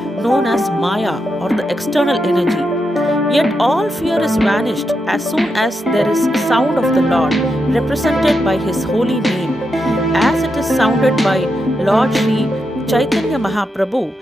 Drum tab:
SD |--o---o-|--o---o-|--o---o-|--o---o-|

SD |--o---o-|--o---o-|--o---o-|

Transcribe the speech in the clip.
known as Maya or the external energy. Yet all fear is vanished as soon as there is sound of the Lord, represented by His holy name, as it is sounded by Lord Sri Chaitanya Mahaprabhu